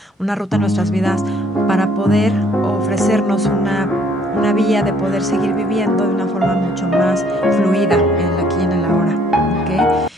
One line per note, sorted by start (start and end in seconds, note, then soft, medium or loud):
0.52 1.02 G#2 soft
1.05 1.51 C#4 soft
1.05 1.52 F4 soft
1.55 2.02 G#3 soft
1.55 2.02 C#4 soft
1.55 2.02 F4 soft
2.06 2.52 G#2 soft
2.53 2.96 C4 soft
2.53 2.96 F#4 soft
3.00 3.41 G#3 soft
3.00 3.41 C4 soft
3.00 3.41 F#4 soft
3.45 3.90 C#2 soft
3.90 4.32 C#4 soft
3.90 4.32 F4 soft
4.36 4.77 G#3 soft
4.36 4.77 C#4 soft
4.36 4.78 F4 soft
4.81 5.30 C#2 soft
5.32 5.81 C#4 soft
5.32 5.82 F#4 soft
5.86 6.38 A#3 soft
5.86 6.39 C#4 soft
5.86 6.39 F#4 soft
6.41 6.93 C#2 soft
6.41 6.93 F5 medium
6.92 7.40 C#4 soft
6.92 7.41 F4 soft
6.92 7.44 D#5 medium
7.43 7.88 G#3 soft
7.43 7.88 C#4 soft
7.43 7.88 F4 soft
7.43 7.91 C#5 medium
7.91 8.40 F2 soft
7.91 9.33 G#4 medium
8.40 8.85 C#4 soft
8.40 8.85 F4 soft
8.88 9.30 G#3 soft
8.88 9.30 C#4 soft
8.88 9.30 F4 soft
9.33 9.78 D#2 soft
9.33 9.79 G#5 medium
9.78 10.08 D#4 soft
9.78 10.08 A#4 soft
9.78 10.08 F#5 medium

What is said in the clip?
una ruta en nuestras vidas para poder ofrecernos una, una vía de poder seguir viviendo de una forma mucho más fluida en el aquí y en el ahora. ¿okay?